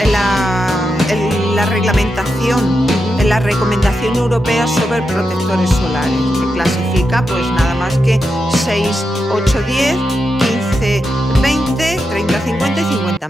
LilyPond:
<<
  \new Staff \with { instrumentName = "Transistor combo organ" } { \time 6/8 \tempo 4. = 64 <fis b dis' a' b'>2.~ | <fis b dis' a' b'>2.~ | <fis b dis' a' b'>2.~ | <fis b dis' a' b'>2. |
<c' g' c''>2.~ | <c' g' c''>2.~ | <c' g' c''>2. | }
  \new Staff \with { instrumentName = "Overdriven electric guitar" } { \clef bass \time 6/8 b,8 b,8 dis4 fis4 | b,8 c4 fis8 b,8 b,8 | b,8 b,8 dis4 fis4 | b,8 c4 fis8 b,8 b,8 |
c8 c8 e4 g4 | c8 c4 g8 c8 c8 | c8 c8 e4 g4 | }
  \new Staff \with { instrumentName = "Picked electric bass" } { \clef bass \time 6/8 b,,8 b,,8 dis,4 fis,4 | b,,8 c,4 fis,8 b,,8 b,,8 | b,,8 b,,8 dis,4 fis,4 | b,,8 c,4 fis,8 b,,8 b,,8 |
c,8 c,8 e,4 g,4 | c,8 c,4 g,8 c,8 c,8 | c,8 c,8 e,4 g,4 | }
  \new DrumStaff \with { instrumentName = "Drums" } \drummode { \time 6/8 <cymc bd>8 hh8 hh8 <hh sn>8 hh8 hh8 | <hh bd>8 hh8 hh8 <hh sn>8 <hh bd>8 hh8 | <hh bd>8 hh8 hh8 <hh sn>8 hh8 hh8 | <hh bd>8 hh8 hh8 <hh sn>8 <hh bd>8 hh8 |
<hh bd>8 hh8 hh8 <hh sn>8 hh8 hh8 | <hh bd>8 hh8 hh8 <hh sn>8 <hh bd>8 hh8 | <hh bd>8 hh8 hh8 <hh sn>8 hh8 hh8 | }
>>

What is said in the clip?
la, reglamentación, la recomendación europea sobre protectores solares, que clasifica pues nada más que 6, 8, 10 15, 20, 30, 50 y 50